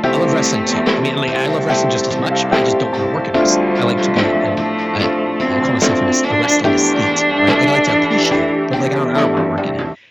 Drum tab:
HH |x-x-xxxxx-x-x-x-|x-x-x-xxx-x-x-x-|x-x-x-xxx-x-----|
SD |----o-------o---|---oo-------o---|----o-------o---|
T1 |----------------|----------------|-------------o--|
T2 |----------------|----------------|--------------o-|
FT |----------------|----------------|---------------o|
BD |o-----o---o-----|o-----o---o-----|o-----o-o-o-----|